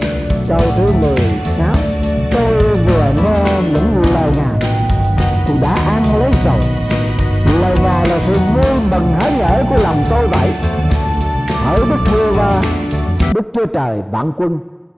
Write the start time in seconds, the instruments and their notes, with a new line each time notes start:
Already playing: fingered electric bass C2, tine electric piano D3, tonewheel organ D3 F#3 A3, vibraphone D5
0.01 tine electric piano A3 D4 F#4 A4 B4, finger snap, snare, closed hi-hat
0.30 fingered electric bass B1, tine electric piano A3 D4 F#4 A4 D5, kick, closed hi-hat
0.45 closed hi-hat
0.59 fingered electric bass A1, tine electric piano A3 D4 F#4 A4 D5, violin section F#4 D5 A5, vibraphone F#5, kick, snare, closed hi-hat
0.87 fingered electric bass D2, tine electric piano A3 D4 F#4 A4 E5, vibraphone F#5, closed hi-hat
1.02 snare, closed hi-hat
1.16 fingered electric bass F#2, tine electric piano A3 D4 F#4 A4 D5, finger snap, snare, closed hi-hat
1.45 fingered electric bass E2, tine electric piano A3 D4 F#4 A4 D5, vibraphone C5, closed hi-hat
1.60 fingered electric bass D#2
1.74 fingered electric bass D2, tine electric piano D3 A3 D4 F#4 A4 D5, vibraphone D5, kick, snare, closed hi-hat
2.02 tine electric piano A3 D4 F#4 A4 D5, vibraphone D5, closed hi-hat
2.17 fingered electric bass C2
2.30 fingered electric bass B1, tine electric piano A3 D4 F#4 A4 D5, finger snap, snare, closed hi-hat
2.59 fingered electric bass A1, tine electric piano A3 D4 F#4 A4 D5, kick, closed hi-hat
2.74 closed hi-hat
2.87 tine electric piano A3 D4 F#4 A4 D5, kick, snare, closed hi-hat
3.16 fingered electric bass E2, tine electric piano A3 D4 F#4 A4 D5, clean electric guitar E4, closed hi-hat
3.33 snare
3.44 tine electric piano A3 D4 F#4 A4 B4, clean electric guitar F#4, finger snap, snare, closed hi-hat
3.60 clean electric guitar D4
3.73 fingered electric bass D2, tine electric piano A3 D4 F#4 A4 C5, closed hi-hat
3.90 fingered electric bass C2
4.02 fingered electric bass B1, tine electric piano B2 B3 D#4 F#4 B4 D#5, tonewheel organ D#3 B3, kick, snare, closed hi-hat
4.31 tine electric piano B3 D#4 F#4 B4 D#5, vibraphone D#5, closed hi-hat
4.47 fingered electric bass A1
4.60 tine electric piano B3 D#4 F#4 B4 D#5, vibraphone G5, finger snap, snare, closed hi-hat
4.89 fingered electric bass G1, tine electric piano B3 D#4 F#4 B4 D#5, kick, closed hi-hat
5.04 closed hi-hat
5.17 fingered electric bass F#1, tine electric piano B3 D#4 F#4 B4 D#5, violin section F#4 D#5 B5, vibraphone F#5, kick, snare, closed hi-hat
5.45 fingered electric bass B1, tine electric piano B3 D#4 F#4 B4 D#5, closed hi-hat
5.62 snare
5.74 fingered electric bass D#2, tine electric piano B3 D#4 F#4 B4 D#5, finger snap, snare, closed hi-hat
6.02 fingered electric bass C#2, tine electric piano B3 D#4 F#4 B4 D#5, vibraphone D#5, closed hi-hat
6.19 fingered electric bass C2
6.31 fingered electric bass B1, tine electric piano B2 B3 D#4 F#4 B4 D#5, kick, snare, closed hi-hat
6.60 tine electric piano B3 D#4 F#4 B4 D#5, closed hi-hat
6.77 fingered electric bass A1
6.90 tine electric piano B3 D#4 F#4 B4 D#5, finger snap, snare, closed hi-hat
7.18 fingered electric bass G1, tine electric piano B3 D#4 F#4 B4 D#5, kick, closed hi-hat
7.34 closed hi-hat
7.46 tine electric piano B3 D#4 F#4 B4 D#5, kick, snare, closed hi-hat
7.63 clean electric guitar D#4
7.74 fingered electric bass F#1, tine electric piano B3 D#4 F#4 B4 F#5, clean electric guitar F#4, kick, closed hi-hat
7.90 clean electric guitar F#4, closed hi-hat
8.04 tine electric piano B3 D#4 F#4 B4 D#5 B5, finger snap, snare, closed hi-hat
8.20 fingered electric bass B1, clean electric guitar D#4
8.33 fingered electric bass E2, tine electric piano B3 D#4 F#4 B4 D#5 F#5, closed hi-hat
8.48 fingered electric bass D#2
8.60 fingered electric bass D2, tonewheel organ D3 A3, tine electric piano D3 A3 D4 F#4 A4 D5, violin section A4 D5 A5, kick, snare, closed hi-hat
8.91 tine electric piano A3 D4 F#4 A4 D5, vibraphone F#5, closed hi-hat
9.05 fingered electric bass C2
9.19 tine electric piano A3 D4 F#4 A4 D5, vibraphone G5, finger snap, snare, closed hi-hat
9.47 fingered electric bass B1, tine electric piano A3 D4 F#4 A4 D5, kick, closed hi-hat
9.75 fingered electric bass A1, tine electric piano A3 D4 F#4 A4 B4, kick, snare, closed hi-hat
9.81 vibraphone F#5
10.04 fingered electric bass D2, tine electric piano A3 D4 F#4 A4 D5, closed hi-hat
10.32 fingered electric bass F#2, tine electric piano A3 D4 F#4 A4 D5, finger snap, snare, closed hi-hat
10.62 fingered electric bass E2, tine electric piano A3 D4 F#4 A4 C5, closed hi-hat
10.78 fingered electric bass D#2
10.89 fingered electric bass D2, tine electric piano D3 A3 D4 F#4 A4 D5, kick, snare, closed hi-hat
10.95 vibraphone A5
11.20 tine electric piano A3 D4 F#4 A4 D5, closed hi-hat
11.35 fingered electric bass C2
11.48 tine electric piano A3 D4 F#4 A4 D5, finger snap, snare, closed hi-hat
11.53 vibraphone D6
11.76 fingered electric bass B1, tine electric piano A3 D4 F#4 A4 D5, kick, closed hi-hat
12.05 tine electric piano A3 D4 F#4 A4 D5, kick, snare, closed hi-hat
12.20 clean electric guitar A4
12.34 fingered electric bass A1, tine electric piano A3 D4 F#4 A4 D5, clean electric guitar F#4, closed hi-hat
12.49 fingered electric bass E2, clean electric guitar D4, snare
12.62 tine electric piano A3 D4 F#4 A4, finger snap, snare, closed hi-hat
12.66 tine electric piano D5
12.91 fingered electric bass D2, tine electric piano A3 D4 F#4 A4 D5, closed hi-hat
13.07 fingered electric bass F2
13.18 fingered electric bass E2, tonewheel organ E3 B3 G4, tine electric piano E3 B3 E4 G4 B4, violin section E4 B4 G5, kick, snare, closed hi-hat
13.22 tine electric piano E5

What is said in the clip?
câu thứ 16 tôi vừa nghe những lời ngài thì đã ăn lấy rồi. Lời ngài là sự vui mừng hớn hở của lòng tôi vậy. Hỡi đức giê va đức chúa trời vạn quân,